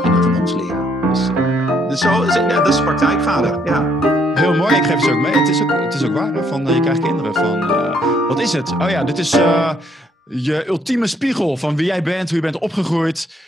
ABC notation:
X:1
M:4/4
L:1/16
Q:"Swing" 1/4=180
K:Bb
V:1 name="Upright piano"
[cc']12- [cc']2 z2 | z4 [ee']4 [aa']3 [ff']3 [dd']2- | [dd']12- [dd']2 z2 | [ee']4 [gg']4 [bb']4 [c'c'']4 |
[bb']4 [ff']12 | z4 [Bb]4 [ff']3 e' [dd']3 c' | [Bb]12 z4 | [B,,F,DFBd]2 z12 z2 |]
V:2 name="Upright piano"
[F,,A,]4 [F,A,E]4 C,,4 [_C,,_C,]4 | C,4 [F,A,F]4 F,,4 [F,A,F]4 | [D,,D,]4 [D,,D,]4 [F,B,F]4 [D,,D,]4 | [E,G]4 [F,A]4 [D,F]4 [E,G]4 |
D,4 [F,B,B]4 E,4 [G,CG]4 | [=E,G]4 [G,^CG]4 [F,A]4 [A,_EG]4 | [B,,D]4 [B,DF]4 F,,4 [B,DF]4 | z16 |]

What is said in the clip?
kinderen van ons leren. Dus, uh, dus zo, ja, dat is praktijkvader, ja. Heel mooi, ik geef het ze ook mee. Het is ook, het is ook waar, hè? Van, uh, je krijgt kinderen van, wat is het? Oh ja, dit is je ultieme spiegel van wie jij bent, hoe je bent opgegroeid,